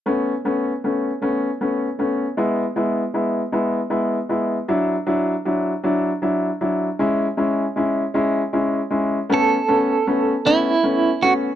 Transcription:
<<
  \new Staff \with { instrumentName = "Clean electric guitar" } { \time 6/8 \key a \major \tempo 4. = 52 r2. | r2. | r2. | r2. |
a'4. e'4 fis'8 | }
  \new Staff \with { instrumentName = "Upright piano" } { \time 6/8 \key a \major <a b cis'>8 <a b cis'>8 <a b cis'>8 <a b cis'>8 <a b cis'>8 <a b cis'>8 | <gis b e'>8 <gis b e'>8 <gis b e'>8 <gis b e'>8 <gis b e'>8 <gis b e'>8 | <fis d' e'>8 <fis d' e'>8 <fis d' e'>8 <fis d' e'>8 <fis d' e'>8 <fis d' e'>8 | <gis cis' e'>8 <gis cis' e'>8 <gis cis' e'>8 <gis cis' e'>8 <gis cis' e'>8 <gis cis' e'>8 |
<a b cis'>8 <a b cis'>8 <a b cis'>8 <a b cis'>8 <a b cis'>8 <a b cis'>8 | }
>>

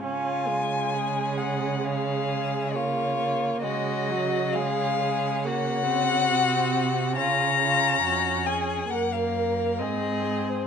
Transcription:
<<
  \new Staff \with { instrumentName = "Violin" } { \time 4/4 \key des \major \tempo 4 = 67 aes''4. ges''8 f''4 des''4 | ees''4 f''4 ges''2 | bes''4. aes''8 ges''16 f''8. ees''8. c''16 | }
  \new Staff \with { instrumentName = "Violin" } { \time 4/4 \key des \major f'4 aes'4 aes'4 f'4 | ges'4 aes'8 aes'8 ges'2 | f'8 f'8 ges'8 aes'8 bes'4 aes'4 | }
  \new Staff \with { instrumentName = "Viola" } { \time 4/4 \key des \major des'8 aes2~ aes8 bes8 bes8 | aes8 ges8 aes4 bes8 c'4. | des'2 bes4 c'4 | }
  \new Staff \with { instrumentName = "Cello" } { \clef bass \time 4/4 \key des \major des1 | des2. c4 | des4 f,4 ges,4 aes,4 | }
>>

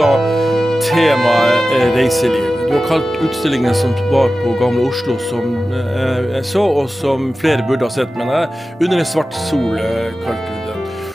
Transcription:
<<
  \new Staff \with { instrumentName = "Viola" } { \time 4/4 \key g \major \tempo 4 = 64 b'4 c''4 b'4 a'4 | b'2.~ b'8 r8 | r2 bes'4 a'8 g'8 | }
  \new Staff \with { instrumentName = "Harp" } { \time 4/4 \key g \major << { <a' b' c'' e'' g'' a'' b''>4 <a' d'' fis'' a''>4 <g' c'' e'' g''>4 <fis' b' d'' fis''>4 | <g' b' dis'' g''>1 | <bes' e'' g'' bes''>8. <a' d'' f'' a''>8. <g' c'' e'' g''>8 <bes' e'' g'' bes''>4 <g' c'' e'' g''>4 | } \\ { <a, a e'>8 <g a c' e'>4 <g a c' e'>8 e,8 <g a c' e'>4 <g a c' e'>8 | g,8 <g b dis' f'>4 <g b dis' f'>8 g,8 <g b dis' f'>4 <g b dis' f'>8 | bes,8 <g c' d' f'>4 <g c' d' f'>8 f,8 <g c' d' f'>4 <g c' d' f'>8 | } >> }
>>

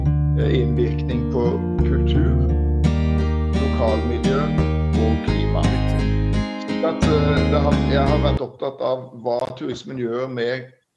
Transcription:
<<
  \new Staff \with { instrumentName = "Steel-string acoustic guitar" } { \time 4/4 \key aes \lydian \tempo 4 = 86 r1 | <ees g bes ees' g'>8 <bes ees' g'>8 <g bes ees' g'>8 <bes ees' g'>8 <ees g bes ees' g'>8 <bes ees' g'>8 <g bes ees' g'>8 <aes c' ees' aes'>8 | <aes, ees aes c' ees' aes'>8 <aes c' ees' aes'>8 <aes c' ees' aes'>8 <aes c' ees' aes'>8 <aes, ees aes c' ees' aes'>8 <aes c' ees' aes'>8 <aes c' ees' aes'>8 <aes c' ees' aes'>8 | }
  \new Staff \with { instrumentName = "Steel-string acoustic guitar" } { \clef bass \time 4/4 \key aes \lydian << { r8 bes8 d'8 bes4 bes4. | r1 | r1 | } \\ { d2 f4 c8 d8 | r1 | r1 | } >> }
  \new Staff \with { instrumentName = "Picked electric bass" } { \clef bass \time 4/4 \key aes \lydian d,2 f,8 d,4. | ees,2 bes,,8 ees,4 aes,,8~ | aes,,4. r8 ees,8 ees,8 d,8 c,8 | }
>>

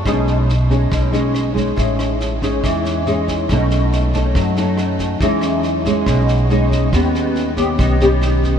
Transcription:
<<
  \new Staff \with { instrumentName = "Nylon-string guitar" } { \time 4/4 \key b \mixolydian \tempo 4 = 140 << { <gis cis' dis'>4 r8 <gis cis' dis'>4 <gis cis' dis'>4 <gis cis' dis'>8~ | <gis cis' dis'>4. <gis cis' dis'>4. <gis cis' dis'>4 | <a cis' dis'>4. <a cis' dis'>4 <a cis' dis'>4. | <gis cis' dis'>4. <gis cis' dis'>4. <gis cis' dis'>4 |
<b cis' g'>4. <b cis' g'>4 <b cis' g'>4. | } \\ { b,2 b,2 | a,2 e2 | b,2 fis2 | e2 b,2 |
dis2 dis2 | } >> }
  \new Staff \with { instrumentName = "Upright bass" } { \clef bass \time 4/4 \key b \mixolydian b,,2 b,,2 | a,,2 e,2 | b,,2 fis,2 | e,2 b,,2 |
dis,2 b,,2 | }
  \new DrumStaff \with { instrumentName = "Drums" } \drummode { \time 4/4 <bd ss sn>8 sn8 sn8 <bd sn>8 <bd ss sn>8 sn8 <ss sn>8 <bd sn>8 | <bd sn>8 <ss sn>8 sn8 <bd sn>8 <bd ss sn>8 sn8 sn8 <bd sn>8 | <bd ss sn>8 sn8 sn8 <bd sn>8 <bd ss sn>8 sn8 <ss sn>8 <bd sn>8 | <bd sn>8 <ss sn>8 sn8 <bd sn>8 <bd ss sn>8 sn8 sn8 <bd sn>8 |
<bd ss sn>8 sn8 sn8 <bd sn>8 <bd ss sn>8 sn8 <ss sn>8 <bd sn>8 | }
>>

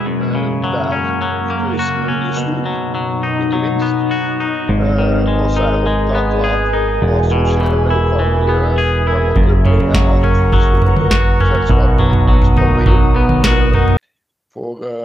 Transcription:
<<
  \new Staff \with { instrumentName = "Vibraphone" } { \time 4/4 \key gis \minor \tempo 4 = 103 r1 | r1 | r8 b'4 ais'4 b'4 ais'8~ | ais'8 b'4 ais'4 b'4 ais'8 |
r8 cis''4 ais'4 b'4 ais'8~ | ais'8 b'4 ais'4 b'4 ais'8 | }
  \new Staff \with { instrumentName = "Ambient pad" } { \time 4/4 \key gis \minor << { <fis, ais>1 | <b, dis'>1 | <gis' gis''>1~ | <gis' gis''>1 |
<ais'' cis'''>1 | <b dis'''>1 | } \\ { cis1 | fis1 | dis''1 | e''1 |
fis''1~ | fis''1 | } >> }
  \new Staff \with { instrumentName = "Clean electric guitar" } { \clef bass \time 4/4 \key gis \minor fis,8 cis8 fis8 cis'8 fis8 ais8 fis'8 cis'8 | b,8 fis8 fis8 dis'8 fis8 b8 fis'8 dis'8 | gis,8 dis8 gis8 dis'8 gis8 b8 gis'8 dis'8 | e,8 b,8 e8 e'8 e8 b8 gis'8 e'8 |
fis,8 cis8 fis8 cis'8 fis4 fis'8 cis'8 | b,8 fis8 fis8 dis'8 fis8 b8 fis'8 dis'8 | }
  \new Staff \with { instrumentName = "Picked electric bass" } { \clef bass \time 4/4 \key gis \minor r1 | r1 | gis,,1 | e,,1 |
fis,,1 | b,,1 | }
  \new DrumStaff \with { instrumentName = "Drums" } \drummode { \time 4/4 r4 r4 r4 r4 | r4 r4 r4 r4 | r4 r4 r4 r4 | r4 r4 r4 r4 |
<bd tomfh>8 tomfh16 tomfh16 <bd sn>8 tomfh8 <bd tomfh>8 tomfh16 toml16 <bd sn>8 tomfh16 tomfh16 | <bd tomfh>8 tomfh16 tomfh16 bd16 tomfh16 <tomfh toml>8 <bd tomfh>8. toml16 <bd sn>8 tomfh16 tomfh16 | }
>>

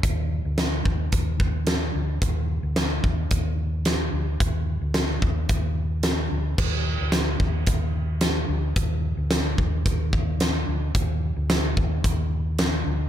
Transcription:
<<
  \new Staff \with { instrumentName = "Fingered electric bass" } { \clef bass \time 4/4 \key d \phrygian \tempo 4 = 110 ees,8. d,8. ees,8 ees,4. d,8 | ees,8. d,8. ees,8 ees,4. d,8 | ees,8. d,8. ees,8 ees,4. d,8 | ees,8. d,8. ees,8 ees,4. d,8 |
ees,8. d,8. ees,8 ees,4. d,8 | ees,8. d,8. ees,8 ees,4. d,8 | }
  \new DrumStaff \with { instrumentName = "Drums" } \drummode { \time 4/4 <hh bd>4 <hh sn>8 bd8 <hh bd>8 bd8 <hh sn>4 | <hh bd>4 <hh sn>8 bd8 <hh bd>4 <hh sn>4 | <hh bd>4 <hh sn>8 bd8 <hh bd>4 <hh sn>4 | <cymc bd>4 <hh sn>8 bd8 <hh bd>4 <hh sn>4 |
<hh bd>4 <hh sn>8 bd8 <hh bd>8 bd8 <hh sn>4 | <hh bd>4 <hh sn>8 bd8 <hh bd>4 <hh sn>4 | }
>>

